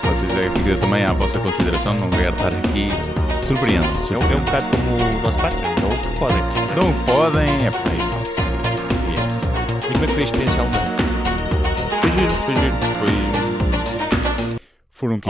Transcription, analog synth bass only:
X:1
M:4/4
L:1/8
Q:1/4=115
K:Ebm
V:1 name="Analog synth bass" clef=bass
B,,, B,, B,,, B,, B,,, B,, B,,, B,, | E,, E,,, E,, E,,, E,, E,,, E,, E,,, | E,, E,,, E,, E,,, E,, E,,, E,, E,,, | B,,, B,, B,,, B,, B,,, B,, B,,, B,, |
B,,, B,, B,,, B,, B,,, B,, B,,, B,, | E,, E,,, E,, E,,, E,, E,,, E,, E,,, | B,,, B,, B,,, B,, B,,, B,, B,,, B,, |]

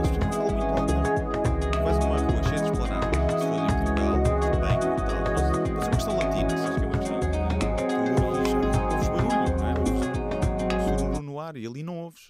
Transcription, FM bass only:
X:1
M:4/4
L:1/16
Q:"Swing 16ths" 1/4=107
K:C#m
V:1 name="FM bass" clef=bass
C,, z2 G,,,3 C,, z3 C,,3 C,,3 | C,, z2 G,,,3 C,, z3 C,,3 C,,3 | C,, z2 G,,,3 C,, z3 G,,,3 G,,, z2 | G,,, z2 D,,3 G,,, z3 G,,,3 G,,,3 |
G,,, z2 D,,3 G,,, z3 G,,,3 G,,,3 |]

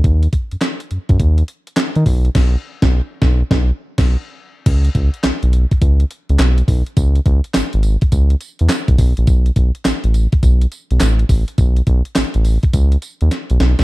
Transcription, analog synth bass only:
X:1
M:4/4
L:1/16
Q:"Swing 16ths" 1/4=104
K:Bmix
V:1 name="Analog synth bass" clef=bass
D,,2 z F,, z2 F,, F,, D,,2 z3 D, B,,,2 | B,,,2 z B,,,2 z B,,,2 B,,,2 z B,,,2 z3 | C,,2 C,, z B,,, B,,,2 z C,,2 z C,, B,,,2 B,,, z | C,,2 C,, z G,,, G,,,2 z C,,2 z E,, z B,,, B,,, ^A,,, |
B,,,2 B,,, z A,,, A,,,2 z B,,,2 z B,,, A,,,2 A,,, z | B,,,2 B,,, z A,,, A,,,2 z C,,2 z D,, z B,,, B,,, ^B,,, |]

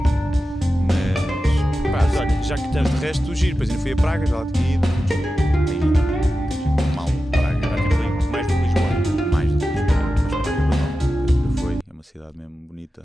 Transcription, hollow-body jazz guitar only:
X:1
M:7/8
L:1/16
Q:1/4=107
K:Gphr
V:1 name="Hollow-body jazz guitar"
B2 z6 d c B A2 G | A G6 z6 z | z8 B A G F2 E | F G6 z3 e2 d c |
B3 A G2 G F E F3 G A | B3 c A8- A2 |]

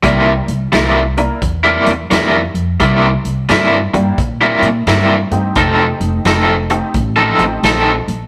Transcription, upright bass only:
X:1
M:4/4
L:1/8
Q:"Swing" 1/4=87
K:Cmix
V:1 name="Upright bass" clef=bass
C,, C,, C,,2 E,, E,, F,, F,, | C,, C,, G,, G,, B,, B,, G,, G,, | F,,, F,,, F,,,2 A,,, A,,, B,,, B,,, |]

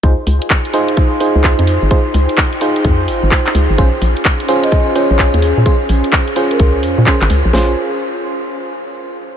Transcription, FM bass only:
X:1
M:4/4
L:1/16
Q:"Swing 16ths" 1/4=128
K:Bbdor
V:1 name="FM bass" clef=bass
D,, z D,, z8 D,,2 F,,2 A,,, | z2 D,, z4 z F,,2 A,,, A,,, z2 D,, A,,, | B,,, z B,,, z8 B,,,2 E,,2 B,, | z2 B,,, z4 z D,,2 F,, B,, z A,,, D,, B,,, |
B,,,2 z12 z2 |]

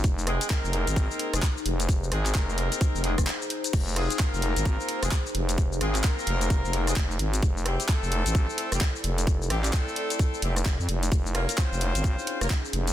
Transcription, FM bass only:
X:1
M:4/4
L:1/16
Q:"Swing 16ths" 1/4=130
K:Abmix
V:1 name="FM bass" clef=bass
F,,,3 z2 F,,,2 A,,,2 z2 F,,, z2 F,,,2- | F,,,2 A,,,2 F,,,3 z2 F,,,2 F,,, z4 | F,,,3 z2 F,,,2 A,,,2 z2 F,,, z2 F,,,2- | F,,,2 A,,,2 z2 F,,,3 F,,,3 F,,,2 A,,,2 |
F,,,3 z2 F,,,2 =A,,,2 z2 F,,, z2 F,,,2- | F,,,2 =A,,,2 z6 F,,,3 F,, F,,,2 | F,,,3 z2 F,,,2 A,,,2 z2 F,,, z2 F,,,2 |]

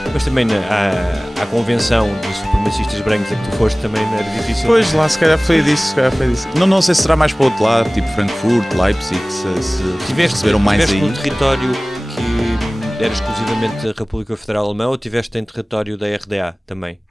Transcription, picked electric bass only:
X:1
M:4/4
L:1/8
Q:1/4=139
K:Clyd
V:1 name="Picked electric bass" clef=bass
D,,2 G,,2 C, D,, G,,2 | D,,2 G,,2 C, D,, G,,2 | D,,2 G,,2 C, D,, G,,2 | D,,2 G,,2 C, D,, G,,2 |
D,,2 G,,2 C, D,, G,,2 | D,,2 G,,2 C, D,, G,,2 | D,, =F,, D,, D,, G,,2 C, D,, | D,, =F,, D,, D,, G,,2 C, D,, |]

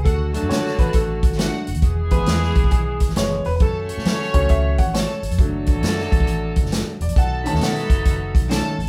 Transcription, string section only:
X:1
M:4/4
L:1/16
Q:"Swing" 1/4=135
K:Dlyd
V:1 name="String section"
[Ff]2 [Aa]2 [Aa]6 z2 [Ff]3 z | z16 | [Aa]2 [cc']2 [cc']6 z2 [Aa]3 z | z16 |
[Aa]2 [Bb]2 [Bb]6 z2 [Aa]3 z |]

